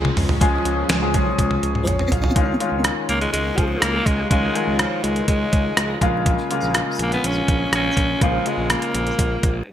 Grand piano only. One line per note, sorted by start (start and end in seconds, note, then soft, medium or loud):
0.00 0.41 F3 medium
0.00 0.41 G#3 medium
0.00 0.42 C#4 medium
0.00 0.42 G#4 medium
0.41 0.78 F3 medium
0.41 0.78 G#3 medium
0.41 0.78 C#4 medium
0.41 0.79 G#4 medium
1.02 1.09 F3 medium
1.02 1.09 G#3 medium
1.02 1.10 C#4 medium
1.02 1.10 G#4 medium
1.14 1.73 F3 medium
1.14 1.74 G#3 medium
1.14 1.74 C#4 medium
1.14 1.74 G#4 medium
1.88 2.11 C#5 medium
2.12 2.58 F5 medium
2.36 2.51 D#3 medium
2.36 2.51 G#3 medium
2.36 2.51 C#4 medium
2.36 2.51 F4 medium
2.60 3.20 D#3 medium
2.60 3.20 G#3 medium
2.60 3.20 C#4 medium
2.60 3.20 F4 medium
4.31 4.46 D#3 medium
4.31 4.46 G#3 medium
4.31 4.46 C#4 medium
4.31 4.46 F4 medium
4.55 5.15 D#3 medium
4.55 5.15 G#3 medium
4.55 5.15 C#4 medium
4.55 5.15 F4 medium
6.01 6.41 C#3 medium
6.01 6.41 G#3 medium
6.01 6.41 A#3 medium
6.01 6.41 F4 loud
6.51 7.10 C#3 medium
6.51 7.10 G#3 medium
6.51 7.10 A#3 medium
6.51 7.11 F4 medium
8.21 8.36 C#3 medium
8.21 8.36 G#3 medium
8.21 8.37 A#3 medium
8.21 8.37 F4 medium
8.46 9.05 C#3 medium
8.46 9.06 G#3 medium
8.46 9.06 A#3 medium
8.46 9.06 F4 medium